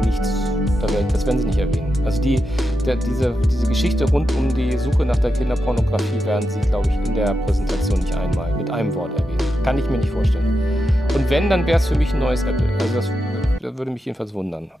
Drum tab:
HH |x---x---x---o---x---xxxxx---x---|x---x---x---x---x---x---x---x---|x---x---x---x---x---x---x---x---|x---x---x---x---x---x---x---x---|
SD |----------------o---------------|----------------o---------------|----------------o---------------|----------------o---------------|
BD |o-----------o-------o-------o---|o-----------o---------------o---|o-----------o---------------o---|o-----------o---------------o---|

HH |x---x---x---o---x---xxxxx---x---|--------------------------------|--------------------------------|--------------------------------|
SD |----------------o---------------|----------------o---------------|----------------o---------------|----------------o---------------|
BD |o-----------o-------o-------o---|------------o---------------o---|o-----------o---------------o---|o-----------o---------------o---|